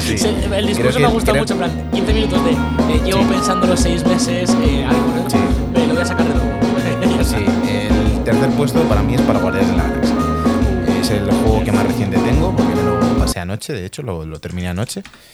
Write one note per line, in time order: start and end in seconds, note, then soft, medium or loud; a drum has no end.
0.00 0.17 D#2 medium
0.00 2.05 G3 medium
0.00 2.05 D#4 medium
0.00 2.04 F4 medium
0.00 2.06 G4 medium
0.00 2.06 D#5 soft
0.00 2.06 F5 soft
0.00 0.36 D6 medium
0.20 0.35 E2 medium
0.20 0.26 G3 medium
0.20 0.25 D#4 medium
0.20 0.26 F4 medium
0.20 0.26 F5 medium
0.20 snare medium
0.20 closed hi-hat medium
0.27 0.36 G3 medium
0.27 0.37 D#4 medium
0.27 0.37 F4 medium
0.27 0.37 D5 medium
0.37 0.74 F2 medium
0.37 2.07 A#3 medium
0.37 2.07 A#5 medium
0.37 kick medium
0.37 closed hi-hat medium
0.62 0.68 G3 medium
0.62 0.68 D#4 medium
0.62 0.68 F4 medium
0.62 0.68 A#4 medium
0.62 snare medium
0.62 closed hi-hat medium
0.71 0.83 G3 medium
0.71 0.83 D#4 medium
0.71 0.83 F4 medium
0.71 0.83 A#4 medium
0.80 1.17 D2 medium
0.80 closed hi-hat medium
1.06 1.16 G3 medium
1.06 1.16 D#4 medium
1.06 1.17 F4 medium
1.06 1.17 G4 medium
1.06 kick medium
1.06 snare loud
1.06 closed hi-hat medium
1.23 1.59 C2 medium
1.23 kick medium
1.23 closed hi-hat medium
1.49 1.60 G3 medium
1.49 1.60 D#4 medium
1.49 1.60 F4 medium
1.49 1.60 G4 medium
1.49 snare medium
1.49 closed hi-hat medium
1.66 1.88 D#2 medium
1.66 2.06 F5 medium
1.66 closed hi-hat medium
1.92 1.97 G3 medium
1.92 1.97 D#4 medium
1.92 1.98 F4 medium
1.92 1.98 A#4 medium
1.92 snare medium
1.92 closed hi-hat medium
2.00 2.09 G3 medium
2.00 2.09 D#4 medium
2.00 2.09 F4 medium
2.00 2.09 A#4 medium
2.09 2.45 C#2 loud
2.09 2.73 C#3 medium
2.09 3.78 F3 medium
2.09 3.78 A#3 medium
2.09 5.47 C#4 medium
2.09 3.78 G#4 medium
2.09 kick loud
2.09 crash loud
2.34 2.45 A#3 medium
2.34 2.45 C#4 medium
2.34 2.45 F4 medium
2.34 2.45 G#4 medium
2.34 2.45 C#5 loud
2.34 snare loud
2.34 closed hi-hat medium
2.52 2.88 D#2 medium
2.52 2.77 A#4 medium
2.52 closed hi-hat medium
2.78 2.88 A#3 medium
2.78 2.88 C#4 medium
2.78 2.88 F4 medium
2.78 2.88 G#4 medium
2.78 2.95 C5 medium
2.78 2.88 D#5 medium
2.78 snare loud
2.78 closed hi-hat medium
2.94 3.30 C#2 medium
2.94 3.64 F4 medium
2.94 3.30 A#4 medium
2.94 3.28 C#5 loud
2.94 kick loud
2.94 closed hi-hat medium
3.20 3.30 A#3 medium
3.20 3.30 C#4 medium
3.20 3.31 F4 medium
3.20 3.31 G#4 medium
3.20 3.31 C#5 loud
3.20 snare loud
3.20 closed hi-hat medium
3.31 3.77 G#4 medium
3.31 3.64 A#4 medium
3.31 3.64 D#5 loud
3.36 3.59 C2 medium
3.36 closed hi-hat medium
3.62 3.77 F1 loud
3.62 3.73 A#3 medium
3.62 3.73 C#4 medium
3.62 3.73 F4 medium
3.62 4.88 F4 medium
3.62 3.73 G#4 medium
3.62 4.88 A#4 medium
3.62 3.73 C5 medium
3.62 4.91 C#5 medium
3.62 snare loud
3.62 closed hi-hat medium
3.80 4.16 F#1 loud
3.80 4.64 F#3 medium
3.80 4.64 A#3 medium
3.80 5.48 F4 medium
3.80 kick loud
3.80 closed hi-hat loud
4.05 4.16 A#3 medium
4.05 4.16 C#4 medium
4.05 4.16 F4 medium
4.05 4.16 F#4 medium
4.05 4.16 C#5 medium
4.05 snare loud
4.05 closed hi-hat medium
4.22 4.59 A#1 medium
4.22 closed hi-hat medium
4.48 4.58 A#3 medium
4.48 4.58 C#4 medium
4.48 4.58 F4 medium
4.48 4.58 F#4 medium
4.48 4.59 C#5 medium
4.48 snare loud
4.48 closed hi-hat medium
4.65 5.01 C#2 medium
4.65 5.29 C#3 medium
4.65 5.50 B3 medium
4.65 5.48 G#4 medium
4.65 kick loud
4.65 closed hi-hat medium
4.90 5.01 B3 loud
4.90 5.01 C#4 medium
4.90 5.01 F4 medium
4.90 5.01 G#4 medium
4.90 5.01 C#5 loud
4.90 5.06 B5 medium
4.90 snare loud
4.90 closed hi-hat medium
5.07 5.30 B1 loud
5.07 5.31 G#5 medium
5.07 closed hi-hat medium
5.33 5.48 F1 medium
5.33 5.43 B3 medium
5.33 5.43 C#4 medium
5.33 5.44 F4 medium
5.33 5.43 G#4 medium
5.33 5.43 C#5 loud
5.33 5.49 F5 medium
5.33 snare loud
5.33 closed hi-hat medium
5.49 5.86 F#1 loud
5.49 7.18 F#3 medium
5.49 7.19 A#3 medium
5.49 7.19 F4 medium
5.49 8.88 G#4 medium
5.49 kick loud
5.49 closed hi-hat loud
5.75 5.86 G#3 medium
5.75 5.86 C#4 medium
5.75 5.86 F4 medium
5.75 5.86 F#4 medium
5.75 5.86 A#4 loud
5.75 snare loud
5.75 closed hi-hat medium
5.93 6.29 F1 loud
5.93 6.74 C#4 medium
5.93 6.37 F4 medium
5.93 6.33 A#4 loud
5.93 closed hi-hat medium
6.19 6.29 G#3 medium
6.19 6.29 C#4 medium
6.19 6.29 F4 medium
6.19 6.29 F#4 medium
6.19 6.29 A#4 medium
6.19 snare loud
6.19 closed hi-hat medium
6.35 6.72 G#1 medium
6.35 6.71 F4 medium
6.35 6.72 A#4 medium
6.35 6.71 C#5 loud
6.35 kick loud
6.35 closed hi-hat medium
6.62 6.72 G#3 medium
6.62 6.72 C#4 medium
6.62 6.72 F4 medium
6.62 6.72 F#4 medium
6.62 6.72 A#4 medium
6.62 snare loud
6.62 closed hi-hat medium
6.73 7.19 F4 medium
6.73 7.04 A#4 medium
6.73 7.03 C#5 loud
6.78 7.00 A#1 loud
6.78 closed hi-hat loud
7.04 7.18 E1 medium
7.04 7.14 G#3 medium
7.04 7.14 C#4 medium
7.04 8.28 D#4 medium
7.04 7.14 F4 medium
7.04 7.14 F#4 medium
7.04 7.15 A#4 medium
7.04 8.32 A#4 medium
7.04 snare loud
7.04 closed hi-hat medium
7.19 7.57 F1 loud
7.19 8.89 F3 medium
7.19 10.58 G#3 medium
7.19 8.89 D#4 medium
7.19 kick loud
7.19 closed hi-hat medium
7.47 7.57 G#3 medium
7.47 7.57 C4 medium
7.47 7.57 D#4 medium
7.47 7.57 F4 medium
7.47 7.57 C5 medium
7.47 snare loud
7.47 closed hi-hat medium
7.63 8.00 G#1 medium
7.63 closed hi-hat medium
7.90 8.00 G#3 medium
7.90 8.00 C4 medium
7.90 8.00 D#4 medium
7.90 8.00 F4 medium
7.90 8.00 C5 loud
7.90 kick loud
7.90 snare loud
7.90 closed hi-hat medium
8.06 8.42 C2 medium
8.06 kick loud
8.06 closed hi-hat medium
8.32 8.42 G#3 medium
8.32 8.42 C4 medium
8.32 8.42 D#4 medium
8.32 8.42 F4 medium
8.32 8.43 G#4 loud
8.32 snare loud
8.32 closed hi-hat medium
8.49 8.71 A#1 loud
8.49 snare medium
8.75 8.89 C2 loud
8.75 8.85 G#3 medium
8.75 8.85 C4 medium
8.75 8.85 D#4 medium
8.75 8.85 F4 medium
8.75 8.85 A#4 loud
8.75 snare loud
8.83 snare loud
8.92 9.28 C#2 loud
8.92 9.56 C#3 medium
8.92 10.61 D#3 medium
8.92 10.61 C#4 medium
8.92 12.30 F4 medium
8.92 kick loud
8.92 closed hi-hat medium
9.16 9.27 G#3 medium
9.16 9.27 C#4 medium
9.16 9.27 D#4 medium
9.16 9.27 F4 medium
9.16 9.28 C5 loud
9.16 snare loud
9.16 closed hi-hat medium
9.34 9.71 C2 medium
9.34 10.16 D#4 medium
9.34 9.75 F4 medium
9.34 9.75 A#4 medium
9.34 closed hi-hat medium
9.59 9.70 G#3 medium
9.59 9.70 C#4 medium
9.59 9.70 D#4 medium
9.59 9.70 F4 medium
9.59 9.70 C5 medium
9.59 snare loud
9.59 closed hi-hat medium
9.75 10.13 C#2 medium
9.75 10.44 F4 medium
9.75 10.11 G#4 medium
9.75 10.11 C#5 loud
9.75 kick loud
9.75 closed hi-hat medium
10.02 10.13 G#3 medium
10.02 10.13 C#4 medium
10.02 10.13 D#4 medium
10.02 10.13 F4 medium
10.02 10.13 C5 medium
10.02 snare loud
10.02 closed hi-hat medium
10.12 10.59 G#4 medium
10.12 10.59 C5 medium
10.12 10.46 D#5 loud
10.19 10.41 D#2 medium
10.19 closed hi-hat loud
10.44 10.60 F1 medium
10.44 10.55 G#3 medium
10.44 10.55 C#4 medium
10.44 10.55 D#4 medium
10.44 10.55 F4 medium
10.44 11.69 F4 medium
10.44 11.69 A#4 medium
10.44 10.55 C#5 loud
10.44 11.73 C#5 loud
10.44 snare loud
10.44 closed hi-hat medium
10.62 10.98 F#1 loud
10.62 13.32 F#3 medium
10.62 13.32 A#3 medium
10.62 12.31 G#4 medium
10.62 kick loud
10.62 closed hi-hat loud
10.87 10.98 G#3 medium
10.87 10.98 C#4 medium
10.87 10.98 F4 medium
10.87 10.98 F#4 medium
10.87 10.98 A#4 medium
10.87 snare loud
10.87 closed hi-hat medium
11.04 11.41 C#2 medium
11.04 closed hi-hat medium
11.30 11.41 G#3 medium
11.30 11.41 C#4 medium
11.30 11.41 F4 medium
11.30 11.41 F#4 medium
11.30 11.41 A#4 medium
11.30 snare loud
11.30 closed hi-hat medium
11.47 11.83 C2 medium
11.47 kick loud
11.47 closed hi-hat medium
11.73 11.84 G#3 loud
11.73 11.83 C#4 medium
11.73 11.84 F4 loud
11.73 11.84 F#4 medium
11.73 11.84 A#4 loud
11.73 snare loud
11.73 closed hi-hat medium
11.89 12.13 A#1 loud
11.89 closed hi-hat medium
12.16 12.31 G1 medium
12.16 12.26 G#3 medium
12.16 12.26 C#4 medium
12.16 12.27 F4 loud
12.16 12.27 F#4 medium
12.16 12.27 A#4 loud
12.16 snare loud
12.16 closed hi-hat medium
12.32 12.69 G#1 loud
12.32 12.98 G#2 medium
12.32 13.32 C4 medium
12.32 13.32 G#4 medium
12.32 kick loud
12.32 closed hi-hat medium
12.57 12.68 G#3 medium
12.57 12.69 C4 medium
12.57 12.69 D#4 medium
12.57 12.69 F#4 medium
12.57 12.69 A#4 medium
12.57 snare loud
12.57 closed hi-hat medium
12.75 13.12 A#1 medium
12.75 13.32 C4 medium
12.75 13.18 D#4 medium
12.75 13.15 G#4 loud
12.75 closed hi-hat medium
13.00 13.11 G#3 medium
13.00 13.11 C4 medium
13.00 13.11 D#4 medium
13.00 13.12 F#4 medium
13.00 13.12 A#4 medium
13.00 snare loud
13.00 closed hi-hat medium
13.18 13.32 G#1 medium
13.18 13.32 D#4 medium
13.18 13.32 F#4 medium
13.18 13.32 C5 loud
13.18 kick loud
13.18 closed hi-hat medium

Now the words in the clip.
sí. Se- el discurso me ha gustado creo- mucho, en plan, 15 minutos de eh, llevo Sí. pensando los 6 meses, eh, a ver cómo se Sí. Me lo voy a sacar de los huevos. ya está. Sí, el tercer puesto para mí es para Guardianes de la Galaxia. Oh, es el juego yes. que más reciente tengo, porque me lo pasé anoche, de hecho, lo, lo terminé anoche.